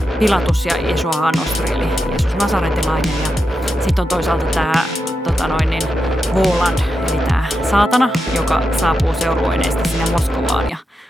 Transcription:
0.00 10.69 C4 medium
0.00 10.69 A4 medium
0.00 5.58 B4 medium
0.06 0.47 B1 medium
0.27 closed hi-hat medium
0.49 kick loud
0.70 0.80 A1 loud
0.70 closed hi-hat medium
0.82 1.01 C2 medium
1.13 closed hi-hat medium
1.34 snare loud
1.45 2.17 A1 loud
1.55 closed hi-hat medium
1.67 closed hi-hat soft
1.98 closed hi-hat medium
2.19 2.39 A1 loud
2.19 kick loud
2.40 2.81 B1 medium
2.40 closed hi-hat medium
2.83 3.02 A1 loud
2.83 closed hi-hat medium
3.04 3.45 A1 medium
3.04 snare loud
3.25 closed hi-hat medium
3.37 kick medium
3.37 closed hi-hat soft
3.47 3.88 B1 medium
3.68 closed hi-hat medium
3.89 kick loud
4.10 4.20 A1 loud
4.10 closed hi-hat medium
4.22 4.41 C2 medium
4.43 4.63 A1 medium
4.53 closed hi-hat medium
4.74 snare loud
4.95 closed hi-hat medium
5.07 closed hi-hat soft
5.28 5.58 E1 loud
5.28 kick medium
5.38 closed hi-hat medium
5.59 5.79 A1 loud
5.59 10.69 E5 medium
5.59 kick loud
5.81 6.22 B1 loud
5.81 closed hi-hat medium
6.23 6.43 A1 medium
6.23 closed hi-hat medium
6.44 6.85 A1 loud
6.44 snare loud
6.66 closed hi-hat medium
6.77 kick medium
6.77 closed hi-hat soft
6.87 7.28 B1 loud
7.08 closed hi-hat medium
7.30 kick loud
7.51 7.61 A1 loud
7.51 closed hi-hat medium
7.62 7.82 C2 loud
7.93 closed hi-hat medium
8.15 snare loud
8.26 8.77 A1 medium
8.36 closed hi-hat medium
8.48 closed hi-hat soft
8.77 8.98 G#1 medium
8.77 closed hi-hat medium
9.00 9.19 A1 loud
9.00 kick loud
9.21 9.62 B1 loud
9.21 closed hi-hat medium
9.64 9.83 A1 loud
9.64 closed hi-hat medium
9.85 10.26 A1 loud
9.85 snare loud
10.06 closed hi-hat medium
10.18 kick medium
10.18 closed hi-hat soft
10.27 10.68 B1 medium
10.49 closed hi-hat medium

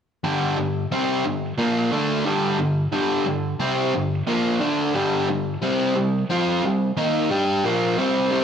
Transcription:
0.24 0.56 G2 medium
0.24 0.56 D3 loud
0.24 0.57 G3 loud
0.57 0.85 G2 medium
0.57 0.85 D3 medium
0.92 1.25 C3 medium
0.92 1.25 G3 medium
0.92 1.25 C4 loud
1.24 1.52 G2 medium
1.24 1.52 D3 medium
1.59 1.92 A#2 medium
1.59 1.92 F3 loud
1.59 1.92 A#3 loud
1.92 2.25 D3 medium
1.92 2.26 A3 medium
1.92 2.26 D4 loud
2.25 2.58 G2 medium
2.25 2.58 D3 loud
2.25 2.59 G3 loud
2.59 2.87 G2 medium
2.59 2.87 D3 medium
2.92 3.25 G2 loud
2.92 3.26 D3 loud
2.92 3.26 G3 loud
3.26 3.54 G2 medium
3.26 3.54 D3 medium
3.60 3.93 C3 loud
3.60 3.93 G3 loud
3.60 3.94 C4 medium
3.94 4.21 G2 medium
3.94 4.22 D3 medium
4.27 4.60 A#2 loud
4.27 4.61 F3 loud
4.27 4.61 A#3 loud
4.60 4.93 D3 medium
4.60 4.94 A3 loud
4.60 4.94 D4 loud
4.94 5.28 G2 medium
4.94 5.28 D3 loud
4.94 5.28 G3 loud
5.29 5.56 G2 medium
5.29 5.56 D3 medium
5.62 5.94 C3 loud
5.62 5.95 G3 loud
5.62 5.95 C4 loud
5.96 6.23 C3 medium
5.96 6.23 G3 medium
6.30 6.63 F3 medium
6.30 6.63 C4 loud
6.30 6.63 F4 loud
6.64 6.91 C3 medium
6.64 6.91 G3 medium
6.97 7.30 D#3 loud
6.97 7.30 A#3 medium
6.97 7.30 D#4 loud
7.31 7.63 G3 medium
7.31 7.64 D4 medium
7.31 7.64 G4 loud
7.64 7.97 A#2 medium
7.64 7.97 F3 medium
7.64 7.97 A#3 loud
7.98 8.30 C3 medium
7.98 8.31 G3 loud
7.98 8.31 C4 loud
8.31 8.43 C3 medium
8.31 8.43 G3 loud
8.31 8.43 C4 medium

